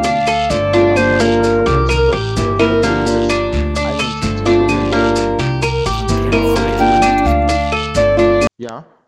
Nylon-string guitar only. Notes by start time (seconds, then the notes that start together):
0.04 muted nylon-string guitar stroke
0.49 D3 A3 C4 F4
0.73 A3 C4 F4
0.96 D3 F3 A#3 D4 G4
1.20 F3 A#3 D4 G4
1.90 muted nylon-string guitar stroke
2.36 E3 A#3 C4 E4
2.59 E3 A#3 C4 E4
2.82 D3 F3 A#3 D4 G4
3.06 F3 A#3 D4 G4
3.76 muted nylon-string guitar stroke
4.22 D3 A3 C4 F4
4.46 A3 C4 F4
4.69 D3 F3 A#3 D4 G4
4.92 F3 A#3 D4 G4
5.62 muted nylon-string guitar stroke
6.08 E3 A#3 C4 E4
6.32 E3 A#3 C4 E4
6.55 D3 F3 A#3 D4 G4
6.79 F3 A#3 D4 G4
7.49 muted nylon-string guitar stroke
7.95 D3 A3 C4 F4
8.17 A3 C4 F4
8.41 D3 F3 A#3 D4 G4